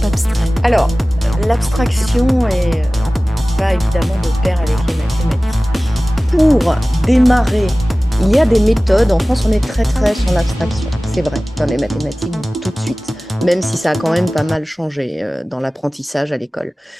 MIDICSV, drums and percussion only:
0, 0, Header, 1, 2, 480
1, 0, Start_track
1, 0, Key_signature, 0, "minor"
1, 0, Tempo, 431655
1, 148, Time_signature, 4, 2, 24, 8
1, 16184, End_track
2, 0, Start_track
2, 0, Title_t, "Drums"
2, 34, Note_on_c, 9, 46, 65
2, 145, Note_off_c, 9, 46, 0
2, 148, Note_on_c, 9, 36, 122
2, 149, Note_on_c, 9, 42, 97
2, 259, Note_off_c, 9, 36, 0
2, 260, Note_off_c, 9, 42, 0
2, 274, Note_on_c, 9, 42, 57
2, 385, Note_off_c, 9, 42, 0
2, 388, Note_on_c, 9, 46, 112
2, 500, Note_off_c, 9, 46, 0
2, 513, Note_on_c, 9, 42, 55
2, 624, Note_off_c, 9, 42, 0
2, 628, Note_on_c, 9, 36, 127
2, 628, Note_on_c, 9, 42, 92
2, 739, Note_off_c, 9, 36, 0
2, 740, Note_off_c, 9, 42, 0
2, 754, Note_on_c, 9, 42, 55
2, 865, Note_off_c, 9, 42, 0
2, 868, Note_on_c, 9, 46, 111
2, 980, Note_off_c, 9, 46, 0
2, 993, Note_on_c, 9, 42, 58
2, 1105, Note_off_c, 9, 42, 0
2, 1108, Note_on_c, 9, 36, 122
2, 1109, Note_on_c, 9, 42, 97
2, 1219, Note_off_c, 9, 36, 0
2, 1220, Note_off_c, 9, 42, 0
2, 1234, Note_on_c, 9, 42, 57
2, 1345, Note_off_c, 9, 42, 0
2, 1349, Note_on_c, 9, 46, 105
2, 1460, Note_off_c, 9, 46, 0
2, 1474, Note_on_c, 9, 42, 57
2, 1585, Note_off_c, 9, 42, 0
2, 1587, Note_on_c, 9, 36, 117
2, 1590, Note_on_c, 9, 42, 95
2, 1699, Note_off_c, 9, 36, 0
2, 1701, Note_off_c, 9, 42, 0
2, 1714, Note_on_c, 9, 42, 52
2, 1826, Note_off_c, 9, 42, 0
2, 1830, Note_on_c, 9, 46, 112
2, 1941, Note_off_c, 9, 46, 0
2, 1954, Note_on_c, 9, 42, 54
2, 2065, Note_off_c, 9, 42, 0
2, 2068, Note_on_c, 9, 36, 122
2, 2069, Note_on_c, 9, 42, 93
2, 2179, Note_off_c, 9, 36, 0
2, 2180, Note_off_c, 9, 42, 0
2, 2194, Note_on_c, 9, 42, 53
2, 2306, Note_off_c, 9, 42, 0
2, 2309, Note_on_c, 9, 46, 111
2, 2420, Note_off_c, 9, 46, 0
2, 2433, Note_on_c, 9, 42, 53
2, 2545, Note_off_c, 9, 42, 0
2, 2548, Note_on_c, 9, 36, 125
2, 2549, Note_on_c, 9, 42, 91
2, 2659, Note_off_c, 9, 36, 0
2, 2661, Note_off_c, 9, 42, 0
2, 2674, Note_on_c, 9, 42, 54
2, 2785, Note_off_c, 9, 42, 0
2, 2789, Note_on_c, 9, 46, 107
2, 2901, Note_off_c, 9, 46, 0
2, 2914, Note_on_c, 9, 42, 57
2, 3025, Note_off_c, 9, 42, 0
2, 3028, Note_on_c, 9, 36, 122
2, 3030, Note_on_c, 9, 42, 89
2, 3139, Note_off_c, 9, 36, 0
2, 3141, Note_off_c, 9, 42, 0
2, 3154, Note_on_c, 9, 42, 53
2, 3265, Note_off_c, 9, 42, 0
2, 3269, Note_on_c, 9, 46, 110
2, 3380, Note_off_c, 9, 46, 0
2, 3393, Note_on_c, 9, 42, 55
2, 3505, Note_off_c, 9, 42, 0
2, 3508, Note_on_c, 9, 36, 122
2, 3508, Note_on_c, 9, 42, 94
2, 3619, Note_off_c, 9, 36, 0
2, 3620, Note_off_c, 9, 42, 0
2, 3634, Note_on_c, 9, 42, 52
2, 3745, Note_off_c, 9, 42, 0
2, 3748, Note_on_c, 9, 46, 114
2, 3859, Note_off_c, 9, 46, 0
2, 3874, Note_on_c, 9, 46, 65
2, 3985, Note_off_c, 9, 46, 0
2, 3988, Note_on_c, 9, 36, 122
2, 3989, Note_on_c, 9, 42, 89
2, 4099, Note_off_c, 9, 36, 0
2, 4100, Note_off_c, 9, 42, 0
2, 4114, Note_on_c, 9, 42, 51
2, 4225, Note_off_c, 9, 42, 0
2, 4229, Note_on_c, 9, 46, 107
2, 4340, Note_off_c, 9, 46, 0
2, 4354, Note_on_c, 9, 42, 48
2, 4465, Note_off_c, 9, 42, 0
2, 4468, Note_on_c, 9, 36, 123
2, 4470, Note_on_c, 9, 38, 109
2, 4470, Note_on_c, 9, 42, 87
2, 4579, Note_off_c, 9, 36, 0
2, 4581, Note_off_c, 9, 38, 0
2, 4581, Note_off_c, 9, 42, 0
2, 4594, Note_on_c, 9, 42, 50
2, 4705, Note_off_c, 9, 42, 0
2, 4709, Note_on_c, 9, 46, 109
2, 4821, Note_off_c, 9, 46, 0
2, 4835, Note_on_c, 9, 42, 52
2, 4946, Note_off_c, 9, 42, 0
2, 4948, Note_on_c, 9, 36, 110
2, 4949, Note_on_c, 9, 42, 93
2, 5059, Note_off_c, 9, 36, 0
2, 5060, Note_off_c, 9, 42, 0
2, 5074, Note_on_c, 9, 42, 51
2, 5185, Note_off_c, 9, 42, 0
2, 5189, Note_on_c, 9, 46, 104
2, 5301, Note_off_c, 9, 46, 0
2, 5314, Note_on_c, 9, 42, 54
2, 5425, Note_off_c, 9, 42, 0
2, 5428, Note_on_c, 9, 36, 113
2, 5429, Note_on_c, 9, 38, 119
2, 5429, Note_on_c, 9, 42, 86
2, 5539, Note_off_c, 9, 36, 0
2, 5540, Note_off_c, 9, 38, 0
2, 5540, Note_off_c, 9, 42, 0
2, 5553, Note_on_c, 9, 42, 49
2, 5664, Note_off_c, 9, 42, 0
2, 5668, Note_on_c, 9, 46, 108
2, 5779, Note_off_c, 9, 46, 0
2, 5793, Note_on_c, 9, 42, 51
2, 5904, Note_off_c, 9, 42, 0
2, 5908, Note_on_c, 9, 36, 119
2, 5909, Note_on_c, 9, 42, 88
2, 6019, Note_off_c, 9, 36, 0
2, 6020, Note_off_c, 9, 42, 0
2, 6033, Note_on_c, 9, 42, 50
2, 6144, Note_off_c, 9, 42, 0
2, 6149, Note_on_c, 9, 46, 108
2, 6260, Note_off_c, 9, 46, 0
2, 6273, Note_on_c, 9, 42, 52
2, 6384, Note_off_c, 9, 42, 0
2, 6388, Note_on_c, 9, 36, 118
2, 6389, Note_on_c, 9, 38, 116
2, 6389, Note_on_c, 9, 42, 85
2, 6499, Note_off_c, 9, 36, 0
2, 6500, Note_off_c, 9, 38, 0
2, 6500, Note_off_c, 9, 42, 0
2, 6513, Note_on_c, 9, 42, 54
2, 6625, Note_off_c, 9, 42, 0
2, 6628, Note_on_c, 9, 46, 103
2, 6739, Note_off_c, 9, 46, 0
2, 6753, Note_on_c, 9, 42, 54
2, 6864, Note_off_c, 9, 42, 0
2, 6867, Note_on_c, 9, 36, 116
2, 6869, Note_on_c, 9, 38, 38
2, 6869, Note_on_c, 9, 42, 90
2, 6978, Note_off_c, 9, 36, 0
2, 6980, Note_off_c, 9, 38, 0
2, 6980, Note_off_c, 9, 42, 0
2, 6993, Note_on_c, 9, 42, 51
2, 7104, Note_off_c, 9, 42, 0
2, 7109, Note_on_c, 9, 46, 99
2, 7220, Note_off_c, 9, 46, 0
2, 7233, Note_on_c, 9, 42, 51
2, 7344, Note_off_c, 9, 42, 0
2, 7347, Note_on_c, 9, 36, 108
2, 7348, Note_on_c, 9, 38, 122
2, 7348, Note_on_c, 9, 42, 91
2, 7458, Note_off_c, 9, 36, 0
2, 7459, Note_off_c, 9, 38, 0
2, 7459, Note_off_c, 9, 42, 0
2, 7473, Note_on_c, 9, 42, 47
2, 7584, Note_off_c, 9, 42, 0
2, 7587, Note_on_c, 9, 46, 105
2, 7698, Note_off_c, 9, 46, 0
2, 7713, Note_on_c, 9, 46, 61
2, 7824, Note_off_c, 9, 46, 0
2, 7827, Note_on_c, 9, 36, 110
2, 7828, Note_on_c, 9, 42, 90
2, 7938, Note_off_c, 9, 36, 0
2, 7940, Note_off_c, 9, 42, 0
2, 7953, Note_on_c, 9, 42, 51
2, 8064, Note_off_c, 9, 42, 0
2, 8069, Note_on_c, 9, 46, 102
2, 8180, Note_off_c, 9, 46, 0
2, 8194, Note_on_c, 9, 42, 51
2, 8305, Note_off_c, 9, 42, 0
2, 8307, Note_on_c, 9, 36, 116
2, 8308, Note_on_c, 9, 38, 116
2, 8308, Note_on_c, 9, 42, 90
2, 8418, Note_off_c, 9, 36, 0
2, 8419, Note_off_c, 9, 38, 0
2, 8419, Note_off_c, 9, 42, 0
2, 8433, Note_on_c, 9, 42, 53
2, 8545, Note_off_c, 9, 42, 0
2, 8548, Note_on_c, 9, 46, 102
2, 8659, Note_off_c, 9, 46, 0
2, 8674, Note_on_c, 9, 42, 52
2, 8785, Note_off_c, 9, 42, 0
2, 8787, Note_on_c, 9, 36, 114
2, 8789, Note_on_c, 9, 42, 98
2, 8898, Note_off_c, 9, 36, 0
2, 8900, Note_off_c, 9, 42, 0
2, 8914, Note_on_c, 9, 42, 55
2, 9025, Note_off_c, 9, 42, 0
2, 9028, Note_on_c, 9, 46, 99
2, 9140, Note_off_c, 9, 46, 0
2, 9153, Note_on_c, 9, 42, 55
2, 9265, Note_off_c, 9, 42, 0
2, 9267, Note_on_c, 9, 36, 114
2, 9268, Note_on_c, 9, 38, 125
2, 9268, Note_on_c, 9, 42, 92
2, 9378, Note_off_c, 9, 36, 0
2, 9379, Note_off_c, 9, 38, 0
2, 9379, Note_off_c, 9, 42, 0
2, 9394, Note_on_c, 9, 42, 49
2, 9505, Note_off_c, 9, 42, 0
2, 9509, Note_on_c, 9, 46, 101
2, 9620, Note_off_c, 9, 46, 0
2, 9633, Note_on_c, 9, 42, 52
2, 9744, Note_off_c, 9, 42, 0
2, 9747, Note_on_c, 9, 36, 112
2, 9748, Note_on_c, 9, 42, 98
2, 9858, Note_off_c, 9, 36, 0
2, 9860, Note_off_c, 9, 42, 0
2, 9874, Note_on_c, 9, 42, 55
2, 9985, Note_off_c, 9, 42, 0
2, 9988, Note_on_c, 9, 46, 111
2, 10099, Note_off_c, 9, 46, 0
2, 10113, Note_on_c, 9, 42, 55
2, 10225, Note_off_c, 9, 42, 0
2, 10227, Note_on_c, 9, 36, 122
2, 10229, Note_on_c, 9, 38, 120
2, 10229, Note_on_c, 9, 42, 92
2, 10338, Note_off_c, 9, 36, 0
2, 10340, Note_off_c, 9, 38, 0
2, 10340, Note_off_c, 9, 42, 0
2, 10354, Note_on_c, 9, 42, 56
2, 10465, Note_off_c, 9, 42, 0
2, 10469, Note_on_c, 9, 46, 103
2, 10580, Note_off_c, 9, 46, 0
2, 10594, Note_on_c, 9, 42, 54
2, 10705, Note_off_c, 9, 42, 0
2, 10709, Note_on_c, 9, 38, 41
2, 10709, Note_on_c, 9, 42, 100
2, 10820, Note_off_c, 9, 38, 0
2, 10820, Note_off_c, 9, 42, 0
2, 10834, Note_on_c, 9, 42, 54
2, 10945, Note_off_c, 9, 42, 0
2, 10948, Note_on_c, 9, 46, 99
2, 11060, Note_off_c, 9, 46, 0
2, 11074, Note_on_c, 9, 42, 58
2, 11185, Note_off_c, 9, 42, 0
2, 11188, Note_on_c, 9, 38, 127
2, 11188, Note_on_c, 9, 42, 96
2, 11300, Note_off_c, 9, 38, 0
2, 11300, Note_off_c, 9, 42, 0
2, 11313, Note_on_c, 9, 42, 49
2, 11424, Note_off_c, 9, 42, 0
2, 11428, Note_on_c, 9, 46, 101
2, 11539, Note_off_c, 9, 46, 0
2, 11554, Note_on_c, 9, 46, 61
2, 11665, Note_off_c, 9, 46, 0
2, 11669, Note_on_c, 9, 42, 80
2, 11780, Note_off_c, 9, 42, 0
2, 11794, Note_on_c, 9, 42, 56
2, 11905, Note_off_c, 9, 42, 0
2, 11909, Note_on_c, 9, 42, 78
2, 12020, Note_off_c, 9, 42, 0
2, 12033, Note_on_c, 9, 42, 53
2, 12144, Note_off_c, 9, 42, 0
2, 12148, Note_on_c, 9, 42, 78
2, 12259, Note_off_c, 9, 42, 0
2, 12273, Note_on_c, 9, 42, 53
2, 12384, Note_off_c, 9, 42, 0
2, 12388, Note_on_c, 9, 42, 83
2, 12499, Note_off_c, 9, 42, 0
2, 12513, Note_on_c, 9, 42, 55
2, 12624, Note_off_c, 9, 42, 0
2, 12628, Note_on_c, 9, 42, 82
2, 12739, Note_off_c, 9, 42, 0
2, 12753, Note_on_c, 9, 42, 53
2, 12864, Note_off_c, 9, 42, 0
2, 12868, Note_on_c, 9, 42, 79
2, 12980, Note_off_c, 9, 42, 0
2, 12994, Note_on_c, 9, 42, 57
2, 13105, Note_off_c, 9, 42, 0
2, 13109, Note_on_c, 9, 42, 78
2, 13220, Note_off_c, 9, 42, 0
2, 13234, Note_on_c, 9, 42, 53
2, 13345, Note_off_c, 9, 42, 0
2, 13349, Note_on_c, 9, 42, 76
2, 13460, Note_off_c, 9, 42, 0
2, 13473, Note_on_c, 9, 42, 55
2, 13585, Note_off_c, 9, 42, 0
2, 13589, Note_on_c, 9, 42, 78
2, 13700, Note_off_c, 9, 42, 0
2, 13714, Note_on_c, 9, 42, 55
2, 13825, Note_off_c, 9, 42, 0
2, 13828, Note_on_c, 9, 42, 85
2, 13939, Note_off_c, 9, 42, 0
2, 13954, Note_on_c, 9, 42, 55
2, 14065, Note_off_c, 9, 42, 0
2, 14069, Note_on_c, 9, 42, 75
2, 14180, Note_off_c, 9, 42, 0
2, 14194, Note_on_c, 9, 42, 54
2, 14305, Note_off_c, 9, 42, 0
2, 14309, Note_on_c, 9, 42, 77
2, 14420, Note_off_c, 9, 42, 0
2, 14434, Note_on_c, 9, 42, 54
2, 14545, Note_off_c, 9, 42, 0
2, 14549, Note_on_c, 9, 42, 82
2, 14660, Note_off_c, 9, 42, 0
2, 14674, Note_on_c, 9, 42, 55
2, 14785, Note_off_c, 9, 42, 0
2, 14788, Note_on_c, 9, 42, 83
2, 14899, Note_off_c, 9, 42, 0
2, 14914, Note_on_c, 9, 42, 57
2, 15025, Note_off_c, 9, 42, 0
2, 15028, Note_on_c, 9, 42, 81
2, 15139, Note_off_c, 9, 42, 0
2, 15153, Note_on_c, 9, 42, 51
2, 15264, Note_off_c, 9, 42, 0
2, 15267, Note_on_c, 9, 42, 79
2, 15379, Note_off_c, 9, 42, 0
2, 15392, Note_on_c, 9, 42, 54
2, 15503, Note_off_c, 9, 42, 0
2, 15507, Note_on_c, 9, 42, 78
2, 15619, Note_off_c, 9, 42, 0
2, 15632, Note_on_c, 9, 42, 52
2, 15743, Note_off_c, 9, 42, 0
2, 15747, Note_on_c, 9, 42, 80
2, 15859, Note_off_c, 9, 42, 0
2, 15872, Note_on_c, 9, 42, 52
2, 15983, Note_off_c, 9, 42, 0
2, 15988, Note_on_c, 9, 42, 75
2, 16099, Note_off_c, 9, 42, 0
2, 16112, Note_on_c, 9, 42, 53
2, 16184, Note_off_c, 9, 42, 0
2, 16184, End_track
0, 0, End_of_file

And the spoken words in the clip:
abstraits? Alors, euh, l'abstraction euh, va évidemment de pair avec les mathématiques. Pour démarrer, il y a des méthodes. En France, on est très très sur l'abstraction. C'est vrai, dans les mathématiques tout de suite, même si ça a quand même pas mal changé euh, dans l'apprentissage à l'école.